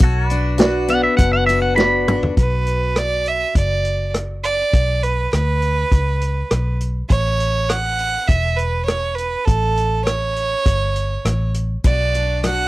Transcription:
0.00 B1 B2 F#4 A4, kick, closed hi-hat
0.05 C#5
0.25 B4 D5
0.30 D4, closed hi-hat
0.58 F#3 F#4 B4 D5, snare, closed hi-hat
0.89 B3 F#5, closed hi-hat
1.04 E5
1.17 F#1 F#2 D4 F#5, kick, closed hi-hat
1.33 F#5
1.46 F#4 E5, closed hi-hat
1.62 F#5
1.76 F#3 F#4 B4 D5 B5, snare
2.08 D4, mid tom
2.23 floor tom
2.37 B1 B4, kick, closed hi-hat
2.67 closed hi-hat
2.96 D5, cross-stick, closed hi-hat
3.26 E5, closed hi-hat
3.55 F#1 D5, kick, closed hi-hat
3.85 closed hi-hat
4.14 cross-stick, closed hi-hat
4.43 D5, closed hi-hat
4.73 B1, kick, closed hi-hat
5.03 B4, closed hi-hat
5.33 D2 B4, cross-stick, closed hi-hat
5.62 closed hi-hat
5.92 C#2, kick, closed hi-hat
6.22 closed hi-hat
6.51 B1, cross-stick, closed hi-hat
6.81 closed hi-hat
7.09 A1 C#5, kick, closed hi-hat
7.40 closed hi-hat
7.69 F#5, cross-stick, closed hi-hat
7.99 closed hi-hat
8.28 E1 E5, kick, closed hi-hat
8.56 B4, closed hi-hat
8.85 C#5, cross-stick, closed hi-hat
9.15 B4, closed hi-hat
9.45 A1 A4, kick, closed hi-hat
9.77 closed hi-hat
10.04 C#5, cross-stick, closed hi-hat
10.36 closed hi-hat
10.66 G1, kick, closed hi-hat
10.96 closed hi-hat
11.25 A1, cross-stick, closed hi-hat
11.54 closed hi-hat
11.84 B1 B2 F#4 D5, kick, closed hi-hat
12.14 D4, closed hi-hat
12.44 F#3 F#4 F#5, cross-stick, closed hi-hat

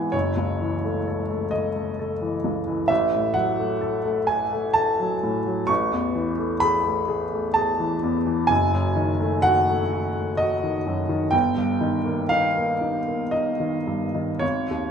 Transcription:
Already playing: G#2 E3 B3 G#4 F#5 G#5
0.12 F#1 C#5
0.37 C#2
0.60 E3
0.84 A3
1.07 A4
1.31 A3
1.51 A4 D#5
1.76 A3
1.99 A4
2.22 E3
2.44 C#2
2.67 E3
2.88 A1 E5
3.13 A2
3.34 F#3 F#5
3.59 A3
3.81 A4
4.05 A3
4.27 A4 G#5
4.53 A3
4.74 A4 A5
5.00 F#3
5.23 A2
5.46 F#3
5.67 A1 C#6
5.93 E2
6.15 E3
6.38 A3
6.60 G#4 B5
6.85 A3
7.08 G#4
7.33 A3
7.54 G#4 A5
7.79 E3
8.03 E2
8.26 E3
8.47 F#1 G#5
8.73 F#2
8.96 D#3
9.20 A3
9.42 F#4 F#5
9.68 A3
9.93 F#4
10.16 A3
10.37 F#4 D#5
10.63 D#3
10.87 F#2
11.09 D#3
11.31 G1 G5
11.57 G2
11.81 D#3
12.06 A#3
12.29 D#4 F5
12.57 A#3
12.81 D#4
13.08 A#3
13.31 D#4 D#5
13.60 D#3
13.87 G2
14.15 D#3
14.39 G#1 C#5
14.71 D#2

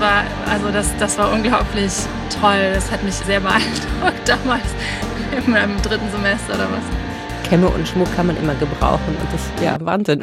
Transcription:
Already playing: G2 A#3 D4
0.08 G1 D3 G3 A#3 D4, crash
0.27 G3 A#3 D4, snare
0.46 D2 G2 D3 G3 A#3 D4, snare, crash
0.66 G3 A#3 D4
0.84 D3 G3 A#3 D4, kick, crash
1.22 G1, crash
1.41 G3 A#3 D4
1.60 G1 D3 G3 A#3 D4, kick, crash
1.79 G3 A#3 D4
1.97 F1 G2 D3 G3 A#3 D4, snare, crash
2.35 F2 D3 G3 A#3 D4, crash
2.55 G3 A#3 D4
2.74 G1 G2 D3 G3 A#3 D4, kick, crash
3.12 G1 D3 G3 A#3 D4, crash
3.30 G3 A#3 D4, snare
3.49 D2 G2 D3 G3 A#3 D4, snare, crash
3.68 G3 A#3 D4
3.88 D3 G3 A#3 D4, kick, crash
4.25 G1, crash
4.45 G3 A#3 D4
4.63 G1 D3 G3 A#3 D4, kick, crash
4.82 G3 A#3 D4
5.00 F1 G2 D3 G3 A#3 D4, snare, crash
5.38 F2 D3 G3 A#3 D4, crash
5.57 G3 A#3 D4
5.76 A#1 A#2 D3 F3 A#3 D4, kick, crash
6.14 A#1 D3 F3 A#3 D4, crash
6.34 F3 A#3 D4, snare
6.53 F2 A#2 D3 F3 A#3 D4, snare, crash
6.73 F3 A#3 D4
6.92 D3 F3 A#3 D4, kick, crash
7.29 A#1, crash
7.49 F3 A#3 D4
7.67 A#1 D3 F3 A#3 D4, kick, crash
7.86 F3 A#3 D4
8.05 G1 A#2 D3 F3 A#3 D4, snare, crash
8.43 B1 D3 F3 A#3 D4, crash
8.61 F3 A#3 D4
8.81 C2 C3 G3 C4 D#4, kick, crash
9.18 C2 C3 G3 C4 D#4, crash
9.37 G3 C4 D#4, snare
9.55 G2 C3 G3 C4 D#4, snare, crash

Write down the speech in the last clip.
war also das das war unglaublich toll. Das hat mich sehr beeindruckt damals in meinem dritten Semester oder was. Kämme und Schmuck kann man immer gebrauchen und das, ja, Wahnsinn.